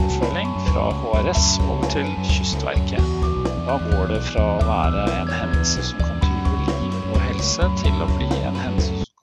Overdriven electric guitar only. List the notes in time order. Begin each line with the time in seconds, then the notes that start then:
Already playing: F#3 A3 C#4 F#4
0.42 F#3 A3 C#4 F#4
1.34 F#3 A3 C#4 F#4
2.05 F#3 A3 C#4 F#4
2.97 E3 B3 D4 G#4
3.65 E3 B3 D4 G#4
4.59 E3 B3 D4 G#4
5.29 E3 B3 D4 G#4
6.22 F#3 A3 C#4 F#4
6.90 F#3 A3 C#4 F#4
7.83 F#3 A3 C#4 F#4
8.53 F#3 A3 C#4 F#4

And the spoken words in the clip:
oppfølging fra HRS over til Kystverket. Da går det fra å være en hendelse som kan true liv og helse, til å bli en hendelse som